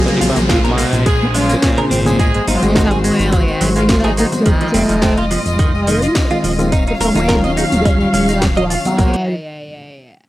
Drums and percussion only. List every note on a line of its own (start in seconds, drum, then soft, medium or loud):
0.08 closed hi-hat soft
0.08 tambourine soft
0.21 open hi-hat loud
0.21 high bongo medium
0.21 high conga medium
0.21 low conga medium
0.21 cabasa medium
0.36 closed hi-hat medium
0.36 tambourine medium
0.36 cabasa soft
0.49 kick loud
0.49 snare loud
0.49 closed hi-hat medium
0.49 tambourine medium
0.49 cabasa soft
0.65 closed hi-hat soft
0.65 tambourine soft
0.65 high bongo medium
0.78 open hi-hat medium
0.78 high conga medium
0.78 cabasa medium
0.93 closed hi-hat medium
0.93 tambourine medium
0.93 cabasa soft
1.06 kick loud
1.06 closed hi-hat medium
1.06 tambourine medium
1.06 cabasa soft
1.21 tambourine soft
1.21 high bongo medium
1.34 open hi-hat loud
1.34 high conga medium
1.34 low conga loud
1.34 cabasa medium
1.49 closed hi-hat medium
1.49 tambourine medium
1.49 cabasa soft
1.62 kick loud
1.62 snare loud
1.62 closed hi-hat medium
1.62 tambourine medium
1.62 high bongo medium
1.62 cabasa soft
1.78 closed hi-hat soft
1.78 tambourine soft
1.91 open hi-hat medium
1.91 cabasa medium
2.06 closed hi-hat medium
2.06 tambourine medium
2.06 high conga loud
2.06 low conga medium
2.06 cabasa soft
2.19 kick loud
2.19 closed hi-hat medium
2.19 tambourine medium
2.19 high bongo medium
2.19 cabasa soft
2.34 closed hi-hat soft
2.34 tambourine soft
2.47 open hi-hat loud
2.47 high conga loud
2.47 low conga medium
2.47 cabasa medium
2.62 closed hi-hat medium
2.62 tambourine medium
2.62 high bongo medium
2.62 cabasa soft
2.75 kick loud
2.75 snare loud
2.75 closed hi-hat medium
2.75 tambourine medium
2.75 cabasa soft
2.91 closed hi-hat soft
2.91 tambourine soft
3.04 open hi-hat loud
3.04 high conga medium
3.04 cabasa medium
3.19 closed hi-hat medium
3.19 tambourine medium
3.19 high bongo medium
3.19 cabasa soft
3.32 kick loud
3.32 closed hi-hat medium
3.32 tambourine medium
3.32 cabasa soft
3.48 tambourine soft
3.61 open hi-hat loud
3.61 high bongo medium
3.61 low conga medium
3.61 cabasa medium
3.76 closed hi-hat medium
3.76 tambourine medium
3.76 cabasa soft
3.89 kick loud
3.89 snare loud
3.89 closed hi-hat medium
3.89 tambourine medium
3.89 cabasa soft
4.04 closed hi-hat soft
4.04 tambourine soft
4.17 open hi-hat loud
4.17 high bongo medium
4.17 cabasa medium
4.32 closed hi-hat medium
4.32 tambourine medium
4.32 high conga loud
4.32 low conga loud
4.32 cabasa soft
4.45 kick loud
4.45 closed hi-hat medium
4.45 tambourine medium
4.45 cabasa soft
4.61 closed hi-hat soft
4.61 tambourine soft
4.61 high bongo medium
4.74 open hi-hat loud
4.74 high conga loud
4.74 low conga medium
4.74 cabasa medium
4.89 closed hi-hat medium
4.89 tambourine medium
4.89 cabasa soft
5.02 kick loud
5.02 snare loud
5.02 closed hi-hat medium
5.02 tambourine medium
5.02 cabasa soft
5.17 closed hi-hat soft
5.17 tambourine soft
5.17 high bongo medium
5.31 open hi-hat loud
5.31 high conga medium
5.31 cabasa medium
5.46 closed hi-hat medium
5.46 tambourine medium
5.46 cabasa soft
5.59 kick loud
5.59 closed hi-hat medium
5.59 tambourine medium
5.59 high bongo medium
5.59 cabasa soft
5.75 tambourine soft
5.87 open hi-hat loud
5.87 high conga medium
5.87 low conga medium
5.87 cabasa medium
6.02 closed hi-hat medium
6.02 tambourine medium
6.02 cabasa soft
6.15 kick loud
6.15 snare loud
6.15 closed hi-hat medium
6.15 tambourine medium
6.15 high bongo medium
6.15 cabasa soft
6.31 closed hi-hat soft
6.31 tambourine soft
6.44 open hi-hat medium
6.44 cabasa medium
6.59 closed hi-hat soft
6.59 tambourine medium
6.59 high bongo medium
6.59 high conga loud
6.59 low conga loud
6.59 cabasa soft
6.72 kick loud
6.72 closed hi-hat medium
6.72 tambourine medium
6.72 cabasa soft
6.87 closed hi-hat soft
6.87 tambourine soft
7.01 open hi-hat loud
7.01 high conga medium
7.01 low conga medium
7.01 cabasa medium
7.15 closed hi-hat medium
7.15 tambourine medium
7.15 high bongo medium
7.15 cabasa soft
7.28 kick loud
7.28 snare loud
7.28 closed hi-hat medium
7.28 tambourine medium
7.28 cabasa soft
7.44 closed hi-hat soft
7.44 tambourine soft
7.57 open hi-hat loud
7.57 high bongo medium
7.57 high conga medium
7.57 cabasa medium
7.72 closed hi-hat medium
7.72 tambourine medium
7.72 cabasa soft
7.85 kick loud
7.85 closed hi-hat medium
7.85 tambourine medium
7.85 cabasa soft
8.01 tambourine soft
8.13 open hi-hat loud
8.13 high bongo medium
8.13 low conga loud
8.13 cabasa medium
8.28 closed hi-hat medium
8.28 tambourine medium
8.28 cabasa soft
8.42 kick loud
8.42 snare loud
8.42 closed hi-hat medium
8.42 tambourine medium
8.42 cabasa soft
8.55 closed hi-hat soft
8.55 tambourine soft
8.55 high bongo medium
8.70 open hi-hat medium
8.70 cabasa medium
8.85 closed hi-hat soft
8.85 tambourine medium
8.85 high conga loud
8.85 low conga medium
8.85 cabasa soft
8.98 kick loud
8.98 closed hi-hat medium
8.98 tambourine medium
8.98 cabasa soft
9.13 tambourine soft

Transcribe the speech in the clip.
tiba-tiba ambil mic ikut nyanyi Romo Samuel ya dari nyanyi lagu Jakarta. Jogja. Heeh, ya bisa ya ampun terus Romo Edi kan juga nyanyi lagu apa. Oh iya iya iya iya.